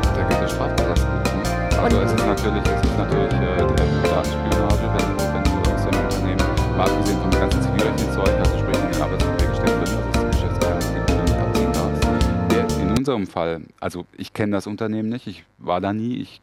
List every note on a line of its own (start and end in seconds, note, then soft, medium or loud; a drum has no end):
0.00 0.27 F1 medium
0.00 1.86 F3 medium
0.00 1.86 C4 medium
0.00 1.86 D#4 medium
0.00 0.30 G4 medium
0.00 1.22 A#4 medium
0.00 0.30 C5 medium
0.00 2.81 F5 medium
0.00 1.87 G5 medium
0.00 1.89 C6 medium
0.00 1.88 D#6 medium
0.00 kick loud
0.00 closed hi-hat medium
0.30 0.48 C2 medium
0.30 0.42 F4 medium
0.30 0.42 A#4 medium
0.30 0.42 C5 medium
0.30 0.42 D#5 medium
0.30 cross-stick medium
0.30 closed hi-hat medium
0.50 0.90 A#1 medium
0.50 closed hi-hat medium
0.77 0.89 F4 medium
0.77 0.89 A#4 medium
0.77 0.89 C5 medium
0.77 0.89 D5 medium
0.77 kick medium
0.77 cross-stick loud
0.77 closed hi-hat medium
0.96 1.36 C2 medium
0.96 kick medium
0.96 closed hi-hat medium
1.25 1.43 A#4 soft
1.25 1.43 D5 soft
1.25 1.42 D#5 medium
1.25 1.42 G5 medium
1.25 cross-stick loud
1.25 closed hi-hat medium
1.44 1.68 A#1 medium
1.44 1.71 C5 medium
1.44 1.71 D5 medium
1.44 1.71 F5 medium
1.44 1.71 G5 medium
1.44 closed hi-hat medium
1.71 1.87 A1 medium
1.71 2.17 A#4 soft
1.71 2.17 C5 soft
1.71 2.16 D#5 medium
1.71 2.17 F5 medium
1.71 kick medium
1.71 cross-stick medium
1.71 closed hi-hat medium
1.90 2.15 A#1 medium
1.90 2.61 A#2 medium
1.90 2.83 G3 medium
1.90 1.98 C#4 medium
1.90 2.83 F4 medium
1.90 2.83 A#4 medium
1.90 3.76 G5 medium
1.90 kick loud
1.90 closed hi-hat medium
1.98 2.86 D4 medium
2.18 2.35 A1 medium
2.18 2.29 F4 medium
2.18 2.30 G4 medium
2.18 2.30 A#4 medium
2.18 2.30 D5 medium
2.18 cross-stick medium
2.18 closed hi-hat medium
2.37 2.61 C2 medium
2.37 closed hi-hat medium
2.65 2.81 A#1 medium
2.65 2.76 F4 medium
2.65 2.76 G4 medium
2.65 2.76 A#4 medium
2.65 2.76 F5 medium
2.65 kick medium
2.65 cross-stick medium
2.65 closed hi-hat medium
2.83 3.23 A1 medium
2.83 3.54 A2 medium
2.83 3.76 G3 medium
2.83 3.76 C#4 medium
2.83 3.76 F4 medium
2.83 2.91 G#4 medium
2.83 7.48 F5 medium
2.83 5.61 A5 medium
2.83 kick loud
2.83 snare soft
2.91 3.33 A4 medium
3.10 3.22 F4 medium
3.10 3.22 G4 medium
3.10 3.23 A4 medium
3.10 3.22 C#5 medium
3.10 3.21 C#5 medium
3.10 high tom medium
3.23 3.31 F5 medium
3.31 3.55 C2 medium
3.31 3.59 C#5 medium
3.31 3.59 G5 medium
3.31 mid tom medium
3.58 3.75 C#2 medium
3.58 3.69 F4 medium
3.58 3.70 G4 medium
3.58 3.70 A4 medium
3.58 3.70 C5 medium
3.58 floor tom medium
3.62 4.05 G4 soft
3.62 4.05 C5 medium
3.69 floor tom medium
3.77 4.02 D2 medium
3.77 4.48 D3 medium
3.77 3.85 E3 medium
3.77 5.61 C4 medium
3.77 5.61 D4 medium
3.77 5.15 A4 medium
3.77 5.63 D5 medium
3.77 5.63 C6 medium
3.77 kick loud
3.77 crash medium
3.85 5.65 F3 medium
4.03 4.22 D#2 medium
4.03 4.15 D4 medium
4.03 4.15 F4 medium
4.03 4.16 A4 medium
4.03 4.16 C5 medium
4.03 cross-stick medium
4.03 closed hi-hat medium
4.24 4.48 D2 medium
4.24 closed hi-hat medium
4.50 4.68 A#1 medium
4.50 4.62 D4 medium
4.50 4.62 F4 medium
4.50 4.63 A4 medium
4.50 4.63 C5 medium
4.50 kick medium
4.50 cross-stick medium
4.50 closed hi-hat medium
4.70 5.10 A1 medium
4.70 kick medium
4.70 closed hi-hat medium
4.97 5.09 D4 medium
4.97 5.09 F4 medium
4.97 5.09 A4 medium
4.97 5.10 D5 medium
4.97 cross-stick loud
4.97 closed hi-hat medium
5.17 5.42 D2 medium
5.17 5.45 C5 medium
5.17 5.44 D5 medium
5.17 5.45 F5 medium
5.17 5.44 G5 medium
5.17 closed hi-hat medium
5.45 5.61 F2 medium
5.45 5.70 G4 medium
5.45 5.91 C5 medium
5.45 5.90 D5 medium
5.45 5.90 A5 medium
5.45 kick medium
5.45 cross-stick medium
5.45 closed hi-hat medium
5.63 5.89 G1 loud
5.63 6.36 G2 medium
5.63 7.49 F3 medium
5.63 7.49 B3 medium
5.63 7.49 D#4 medium
5.63 5.72 F4 medium
5.63 7.49 G5 medium
5.63 7.50 B5 medium
5.63 kick loud
5.63 closed hi-hat medium
5.71 7.52 G4 medium
5.92 6.08 F1 medium
5.92 6.03 D#4 medium
5.92 6.03 F4 medium
5.92 6.04 G4 medium
5.92 6.04 B4 medium
5.92 cross-stick medium
5.92 closed hi-hat medium
6.10 6.35 G1 medium
6.10 closed hi-hat medium
6.39 6.55 A#1 medium
6.39 6.50 D#4 medium
6.39 6.50 F4 medium
6.39 6.51 G4 medium
6.39 6.57 A#4 medium
6.39 6.51 B4 medium
6.39 6.57 C#5 medium
6.39 kick medium
6.39 cross-stick loud
6.39 closed hi-hat medium
6.57 6.82 B1 medium
6.57 6.85 G4 medium
6.57 6.85 B4 medium
6.57 kick medium
6.57 closed hi-hat medium
6.85 7.02 G1 medium
6.85 6.97 D#4 medium
6.85 7.49 D#4 medium
6.85 6.97 F4 medium
6.85 6.97 G4 medium
6.85 7.49 G4 medium
6.85 6.97 B4 medium
6.85 cross-stick loud
6.85 closed hi-hat medium
7.05 7.29 B1 medium
7.05 closed hi-hat medium
7.32 7.49 B1 medium
7.32 7.44 D#4 medium
7.32 7.44 F4 medium
7.32 7.44 G4 medium
7.32 7.44 B4 medium
7.32 kick medium
7.32 cross-stick loud
7.32 closed hi-hat medium
7.50 7.76 C2 medium
7.50 8.23 C3 medium
7.50 9.36 D#3 medium
7.50 9.36 C4 medium
7.50 9.36 D4 medium
7.50 8.72 A#4 medium
7.50 9.37 C5 medium
7.50 10.30 D5 medium
7.50 10.30 A#5 medium
7.50 kick loud
7.50 closed hi-hat medium
7.79 7.95 D2 medium
7.79 7.91 C4 medium
7.79 7.91 D4 medium
7.79 7.91 D#4 medium
7.79 7.91 A#4 medium
7.79 cross-stick medium
7.79 closed hi-hat medium
7.98 8.22 C2 medium
7.98 closed hi-hat medium
8.26 8.43 A#1 medium
8.26 8.38 C4 medium
8.26 8.38 D4 medium
8.26 8.38 D#4 medium
8.26 8.38 C5 medium
8.26 kick medium
8.26 cross-stick medium
8.26 closed hi-hat medium
8.45 8.85 G1 medium
8.45 kick loud
8.45 closed hi-hat medium
8.72 8.84 C4 medium
8.72 8.85 D4 medium
8.72 8.85 D#4 medium
8.72 8.85 F4 medium
8.72 8.93 D5 soft
8.72 8.92 G5 medium
8.72 cross-stick loud
8.72 closed hi-hat medium
8.92 9.32 G1 medium
8.92 9.21 A#4 medium
8.92 9.20 D#5 medium
8.92 closed hi-hat medium
9.20 9.32 C4 medium
9.20 9.32 D4 medium
9.20 9.32 D#4 medium
9.20 9.66 G4 medium
9.20 9.32 A4 medium
9.20 9.66 C5 medium
9.20 kick medium
9.20 cross-stick medium
9.20 closed hi-hat medium
9.39 9.63 F1 medium
9.39 10.32 F3 medium
9.39 10.32 A#3 medium
9.39 10.33 D4 medium
9.39 9.47 A4 medium
9.39 kick loud
9.39 closed hi-hat medium
9.47 10.36 A#4 medium
9.65 9.84 A1 medium
9.65 9.78 A#3 medium
9.65 9.78 D4 medium
9.65 9.78 F4 medium
9.65 9.78 A#4 medium
9.65 cross-stick medium
9.65 closed hi-hat medium
9.86 10.11 A#1 medium
9.86 closed hi-hat medium
10.14 10.31 G1 medium
10.14 10.26 A#3 medium
10.14 10.26 D4 medium
10.14 10.26 F4 medium
10.14 10.26 A#4 medium
10.14 kick medium
10.14 cross-stick loud
10.14 closed hi-hat medium
10.33 10.73 F1 medium
10.33 11.26 F3 medium
10.33 11.26 C4 medium
10.33 11.25 D#4 medium
10.33 10.61 A4 medium
10.33 12.97 F5 medium
10.33 12.97 A5 medium
10.33 kick loud
10.33 closed hi-hat medium
10.61 10.73 C4 medium
10.61 10.73 D#4 medium
10.61 10.73 F4 medium
10.61 10.80 G4 medium
10.61 10.73 A4 medium
10.61 10.80 C5 medium
10.61 cross-stick loud
10.61 closed hi-hat medium
10.80 11.05 A1 medium
10.80 11.07 A4 medium
10.80 11.07 D5 medium
10.80 closed hi-hat medium
11.08 11.24 A1 medium
11.08 11.20 C4 medium
11.08 11.20 D#4 medium
11.08 11.20 F4 medium
11.08 11.20 A4 medium
11.08 11.26 A4 medium
11.08 11.53 D#5 medium
11.08 kick medium
11.08 cross-stick medium
11.08 closed hi-hat medium
11.26 11.52 A#1 medium
11.26 11.99 A#2 medium
11.26 12.97 F3 medium
11.26 12.97 A#3 medium
11.26 12.97 D4 medium
11.26 12.97 A4 medium
11.26 kick medium
11.26 closed hi-hat medium
11.54 11.72 C2 medium
11.54 11.66 A#3 medium
11.54 11.66 D4 medium
11.54 11.66 F4 medium
11.54 11.67 A4 medium
11.54 cross-stick medium
11.54 closed hi-hat medium
11.74 11.99 D2 medium
11.74 closed hi-hat medium
12.02 12.19 D#2 medium
12.02 12.14 A#3 medium
12.02 12.14 D4 medium
12.02 12.14 F4 medium
12.02 12.14 A#4 medium
12.02 kick medium
12.02 cross-stick loud
12.02 closed hi-hat medium
12.21 12.61 F2 medium
12.21 kick loud
12.21 closed hi-hat medium
12.49 12.61 A#3 medium
12.49 12.61 D4 medium
12.49 12.61 F4 medium
12.49 12.61 A4 medium
12.49 cross-stick loud
12.49 closed hi-hat medium
12.69 12.97 D2 medium
12.69 closed hi-hat medium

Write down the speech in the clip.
ähm da gilt das Strafgesetzbuch, ne? Also und, es ist natürlich, es ist natürlich äh, ähm, Datenspionage, wenn du, wenn du aus deinem Unternehmen, mal abgesehen vom ganzen zivilrechtlichen Zeug, also sprich in den Arbeitsverträgen steht drin, dass es Geschäftsgeheimnisse gibt, die du nicht abziehen darfst. Der in unserem Fall, also ich kenne das Unternehmen nicht, ich war da nie, ich,